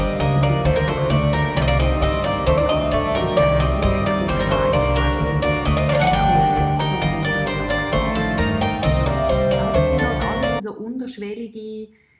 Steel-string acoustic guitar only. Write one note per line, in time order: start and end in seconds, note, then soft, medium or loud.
0.00 0.17 G3 medium
0.00 0.17 D4 soft
0.00 0.32 G4 soft
0.00 0.33 A#4 medium
0.19 0.40 D4 medium
0.41 0.60 D4 soft
0.41 0.60 G4 soft
0.41 0.60 A#4 medium
0.64 1.09 D3 medium
0.88 1.24 D4 medium
0.88 1.24 F#4 soft
0.88 1.24 A4 medium
1.10 1.55 A3 medium
1.34 1.52 D4 soft
1.34 1.52 F#4 soft
1.34 1.52 A4 medium
1.57 2.01 C3 medium
1.78 2.15 C4 soft
1.78 2.15 D#4 soft
1.78 2.15 G4 medium
2.02 2.46 G3 medium
2.25 2.43 C4 soft
2.25 2.43 D#4 soft
2.25 2.43 G4 medium
2.47 2.91 D3 medium
2.69 2.92 A3 soft
2.69 3.06 D4 soft
2.69 3.06 F#4 medium
2.93 3.14 A3 medium
3.15 3.34 A3 soft
3.15 3.34 D4 soft
3.15 3.34 F#4 medium
3.39 3.82 C3 medium
3.60 3.97 C4 medium
3.60 3.97 D#4 soft
3.60 3.97 G4 medium
3.84 4.28 G3 medium
4.06 4.24 C4 soft
4.06 4.24 D#4 soft
4.06 4.25 G4 medium
4.29 4.73 G3 medium
4.52 4.88 D4 soft
4.52 4.88 G4 soft
4.52 4.88 A#4 medium
4.75 5.19 D3 medium
4.97 5.15 D4 soft
4.97 5.16 G4 soft
4.97 5.16 A#4 medium
5.20 5.64 D3 medium
5.43 5.79 D4 soft
5.43 5.79 F#4 soft
5.43 5.80 A4 medium
5.66 6.10 A3 medium
5.88 6.06 D4 soft
5.88 6.06 F#4 soft
5.88 6.07 A4 medium
6.11 6.55 G3 medium
6.35 6.71 D4 soft
6.35 6.71 G4 soft
6.35 6.71 A#4 medium
6.56 7.00 D3 medium
6.79 6.97 D4 soft
6.79 6.98 G4 soft
6.79 6.98 A#4 medium
7.01 7.46 G3 medium
7.25 7.61 D4 soft
7.25 7.61 G4 soft
7.25 7.61 A#4 medium
7.48 7.92 D3 medium
7.70 7.88 D4 soft
7.70 7.88 G4 soft
7.70 7.88 A#4 medium
7.93 8.37 A3 medium
8.16 8.52 D#4 soft
8.16 8.52 A4 soft
8.16 8.53 C5 medium
8.39 8.83 A3 medium
8.62 8.80 D#4 soft
8.62 8.80 A4 soft
8.62 8.80 C5 soft
8.85 9.29 C4 medium
9.07 9.43 G4 soft
9.07 9.44 C5 soft
9.07 9.44 E5 medium
9.31 9.74 G3 medium
9.52 9.70 G4 soft
9.52 9.70 C5 soft
9.52 9.71 E5 soft
9.75 10.19 D4 medium
9.96 10.33 A4 soft
9.96 10.34 D5 soft
9.96 10.34 F#5 medium
10.20 10.60 A3 medium
10.42 10.60 A4 soft
10.42 10.60 D5 soft
10.42 10.60 F#5 medium